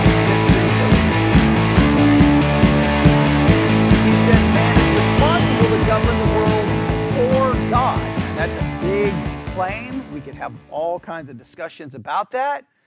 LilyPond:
<<
  \new Staff \with { instrumentName = "Overdriven electric guitar" } { \clef bass \time 4/4 \key d \lydian \tempo 4 = 140 <a, e a>8 <a, e a>8 <a, e a>8 <a, e a>8 <a, e a>8 <a, e a>8 <a, e a>8 <a, e a>8 | <d a d'>8 <d a d'>8 <d a d'>8 <d a d'>8 <d a d'>8 <d a d'>8 <d a d'>8 <d a d'>8 | <a, e a>8 <a, e a>8 <a, e a>8 <a, e a>8 <a, e a>8 <a, e a>8 <a, e a>8 <a, e a>8 | <a, e a>8 <a, e a>8 <a, e a>8 <a, e a>8 <a, e a>8 <a, e a>8 <a, e a>8 <a, e a>8 |
<a, e a>8 <a, e a>8 <a, e a>8 <a, e a>8 <a, e a>8 <a, e a>8 <a, e a>8 <a, e a>8 | <d a d'>8 <d a d'>8 <d a d'>8 <d a d'>8 <d a d'>8 <d a d'>8 <d a d'>8 <d a d'>8 | <d a d'>8 <d a d'>8 <d a d'>8 <d a d'>8 <d a d'>8 <d a d'>8 <d a d'>8 <d a d'>8 | }
  \new Staff \with { instrumentName = "Picked electric bass" } { \clef bass \time 4/4 \key d \lydian a,,8 a,,8 a,,8 a,,8 e,8 a,,8 d,8 a,,8 | d,8 a,,8 d,8 d,8 d,8 d,8 d8 d,8 | a,,8 a,,8 a,,8 a,,8 e,8 a,,8 d,8 a,,8 | a,,8 a,,8 a,,8 a,,8 e,8 e,,8 a,,8 a,,8 |
a,,8 a,,8 a,,8 a,,8 a,,8 a,,8 fis,8 e,8 | d,8 d,8 d,8 d,8 a,8 a,,8 d,8 d,8 | d,8 d,8 d,8 d,8 d,8 d,8 b,8 d,8 | }
  \new DrumStaff \with { instrumentName = "Drums" } \drummode { \time 4/4 <bd cymr sn>8 cymr8 <bd cymr sn>8 cymr8 <bd cymr sn>8 cymr8 <bd cymr sn>8 cymr8 | <bd cymr sn>8 cymr8 <bd cymr sn>8 cymr8 <bd cymr sn>8 cymr8 <bd cymr sn>8 cymr8 | <bd cymr sn>8 cymr8 <bd cymr sn>8 cymr8 <bd cymr sn>8 cymr8 <bd cymr sn>8 cymr8 | <cymc bd tomfh>8 tomfh8 <sn tomfh>8 <bd tomfh>8 <bd tomfh>8 <bd tomfh>8 <sn tomfh>8 tomfh8 |
<bd tomfh>8 tomfh8 <sn tomfh>8 <bd tomfh>8 <bd tomfh>8 <bd tomfh>8 <sn tomfh>8 tomfh8 | <bd tomfh>8 tomfh8 <sn tomfh>8 <bd tomfh>8 <bd tomfh>8 <bd tomfh>8 <sn tomfh>8 tomfh8 | <bd tomfh>8 tomfh8 <sn tomfh>8 <bd tomfh>8 <bd tomfh>8 <bd tomfh>8 <sn tomfh>8 tomfh8 | }
>>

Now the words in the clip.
dispensation. He says man is responsible to govern the world for God. Now that's a big claim. We could have all kinds of discussions about that.